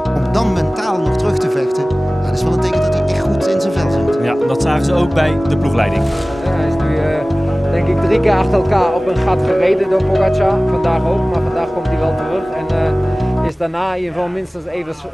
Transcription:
X:1
M:4/4
L:1/16
Q:1/4=89
K:B
V:1 name="Felt piano"
z16 | d4 c4 G2 A4 z2 | z16 | A4 B4 c4 d3 z |
z16 |]
V:2 name="Hammered dulcimer" clef=bass
A,, B,, D, B,, A,, B,, D, B,, A,, B,, D, B,, A,, B,, D, D | A,, C, E, C, A,, C, E, C, A,, C, E, C, A,, C, E, E | A,, C, E, C, A,, C, E, C, A,, C, E, C, A,, C, E, E | A,, B,, D, B,, A,, B,, D, B,, A,, B,, D, B,, A,, B,, D, D |
A,, B,, D, B,, A,, B,, D, B,, A,, B,, D, B,, A,, B,, D, D |]
V:3 name="Fingered electric bass" clef=bass
B,,,3 F,,, z2 B,,, F,,, z3 F,,,3 B,,, z | F,,,3 C,, z2 F,,, E,,, z3 C,,3 F,,, z | F,,,3 C,, z2 F,,, E,,, C,, F,,, z F,,,4- F,,, | B,,,3 F,,, z2 B,,, F,,, z3 F,,,3 B,,, z |
B,,,3 F,,, z2 B,,, F,,, z3 F,,,3 B,,, z |]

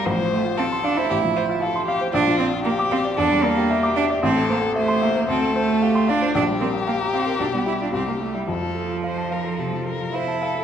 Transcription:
X:1
M:4/4
L:1/16
Q:1/4=113
K:F
V:1 name="Grand piano"
A,,, F, c F f c' f c A,,, F, c F f c' f c | B,,, F, d F f d' f d E,, G, d G e d' e d | A,,, A, c A e c' e c D,, A, c A f c' f c | B,,, G, B G f b f B =B,,, G, G F C,, G, G E |
F,, F, A F f a f A C, F, A F f a f A |]
V:2 name="Violin"
c4 A4 G2 F2 A2 G2 | F4 G4 A4 G4 | A4 c4 A4 G2 F2 | G12 G4 |
A4 c2 B2 A2 B2 c2 A2 |]
V:3 name="Cello"
F,2 A,2 C2 D E6- E z2 | D2 C2 B,2 C2 D2 B,4 D2 | C2 B,2 A,2 B,2 C2 A,4 D2 | D2 C2 B,2 C2 D =B, E D C _B, A, G, |
F,12 E4 |]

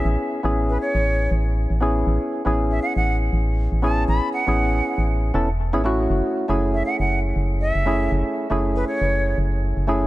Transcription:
X:1
M:4/4
L:1/16
Q:"Swing 16ths" 1/4=119
K:A
V:1 name="Flute"
z4 z B c4 z6 | z4 z e f f2 z4 z a2 | b2 f6 z8 | z4 z e f f2 z3 e4 |
z4 z B c4 z6 |]
V:2 name="Synth stab"
[B,CEG]3 [B,CEG]8- [B,CEG]3 [B,CEG]2- | [B,CEG]3 [B,CEG]8- [B,CEG]3 [B,CEG]2- | [B,CEG]3 [B,CEG]6- [B,CEG] [B,CEA] z2 [B,CEG] [A,CEF]2- | [A,CEF]3 [A,CEG]8- [A,CEG]3 [A,CEG]2- |
[A,CEG]3 [A,CEG]8- [A,CEG]3 [A,CEG]2 |]
V:3 name="FM bass" clef=bass
A,,, z2 A,,,3 z A,,,3 A,,,3 A,,,3 | A,,, z2 A,,,3 z A,,,3 A,,,3 A,,,3 | A,,, z2 A,,,3 z A,,,3 E,,,3 A,,,3 | F,,, z2 F,,,3 z F,,,3 F,,,3 F,,,3 |
F,,, z2 F,,,3 z F,,,3 F,,,3 F,,,3 |]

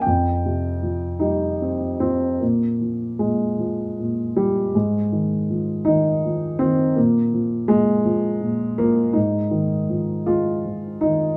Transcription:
X:1
M:6/8
L:1/8
Q:3/8=53
K:Fm
V:1 name="Grand piano"
g3 E2 C | B,2 A,3 G, | A,3 E2 C | B,2 A,3 B, |
E3 F2 E |]
V:2 name="Grand piano" clef=bass
F,, C, F, G, C F, | B,, F, B,, F, B,, F, | A,, E, F, E, F, E, | B,, F, B,, F, B,, F, |
A,, E, F, A, F, E, |]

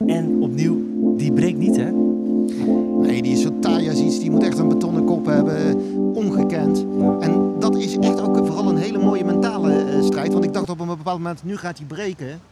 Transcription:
X:1
M:4/4
L:1/8
Q:"Swing 16ths" 1/4=90
K:Ddor
V:1 name="Tine electric piano"
[A,CDF]3 [A,CDF]2 [A,CDF]3 | [A,CDF]3 [A,CDF]2 [A,CDF]3 | [G,B,DG]3 [G,B,DG]2 [G,B,DG]3 | [G,B,DG]3 [G,B,DG]2 [G,B,DG]3 |]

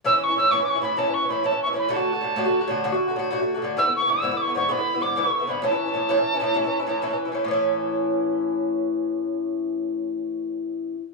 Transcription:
X:1
M:12/8
L:1/16
Q:3/8=129
K:A
V:1 name="Tin whistle"
e'2 c'2 e'2 c'3/2 d'/2 c'2 b2 a2 c'2 b2 a2 c'2 b2 | a12 z12 | e'2 c'2 e'3- e'/2 d'/2 c'2 c'2 b4 d'2 c'4 b2 | a16- a4 z4 |
z24 | z24 |]
V:2 name="Bouzouki"
[A,,E,CE] [E,CE]2 [E,CE] [A,,E,CE]2 [A,,E,CE] [E,CE]2 [E,CE] [A,,E,CE]2 [A,,E,CE] [E,CE]2 [E,CE] [A,,E,CE]2 [A,,E,CE] [E,CE]2 [E,CE] [A,,E,CE]2 | [A,,D,A,F] [D,A,F]2 [D,A,F] [A,,D,A,F]2 [A,,D,A,F] [D,A,F]2 [D,A,F] [A,,D,A,F]2 [A,,D,A,F] [D,A,F]2 [D,A,F] [A,,D,A,F]2 [A,,D,A,F] [D,A,F]2 [D,A,F] [A,,D,A,F]2 | [G,,D,B,E] [D,B,E]2 [D,B,E] [G,,D,B,E]2 [G,,D,B,E] [D,B,E]2 [D,B,E] [G,,D,B,E]2 [G,,D,B,E] [D,B,E]2 [D,B,E] [G,,D,B,E]2 [G,,D,B,E] [D,B,E]2 [D,B,E] [G,,D,B,E]2 | [A,,E,CE] [E,CE]2 [E,CE] [A,,E,CE]2 [A,,E,CE] [E,CE]2 [E,CE] [A,,E,CE]2 [A,,E,CE] [E,CE]2 [E,CE] [A,,E,CE]2 [A,,E,CE] [E,CE]2 [E,CE] [A,,E,CE]2 |
[A,,E,CE]24- | [A,,E,CE]24 |]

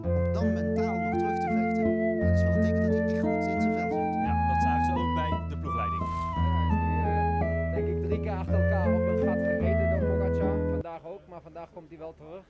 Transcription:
X:1
M:6/8
L:1/8
Q:3/8=57
K:Ephr
V:1 name="Flute"
c d f g f e | _e2 d f2 g | ^g2 b2 d' c' | b a ^g e z2 |
d c d e B2 |]
V:2 name="Nylon-string guitar"
F,, A, A F A, F | F,, A, A _E A, E | E,, B, B e B e | E,, ^G, ^G d G d |
F,, A, [A,C] E,, ^G, [G,D] |]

